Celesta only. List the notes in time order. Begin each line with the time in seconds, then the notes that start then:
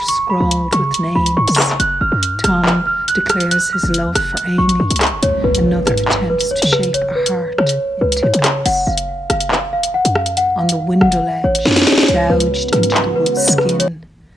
0.09 C#6
0.30 B5
0.73 C#6
1.15 B5
1.37 C#6
1.80 F#6
2.01 F6
2.44 F6
2.87 F6
3.08 F#6
3.30 F6
3.51 F#6
3.73 F6
4.16 F#6
4.58 C#6
5.23 C#5
5.44 B4
5.87 B4
6.30 B4
6.51 C#5
6.72 B4
6.94 C#5
7.15 B4
7.58 C#5
8.01 B4
8.23 C#5
8.66 F#5
8.87 F5
9.30 F5
9.73 F5
9.94 F#5
10.16 F5
10.37 F#5
10.58 F5
11.01 F#5
11.44 C#5
12.08 C#5
12.30 B4
12.73 B4
13.16 B4
13.37 C#5
13.58 B4
13.80 C#5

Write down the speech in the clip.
scrawled with names. Tom declares his love for Amy. Another attempts to shape a heart in Tippex. On the window ledge, gouged into the wood skin,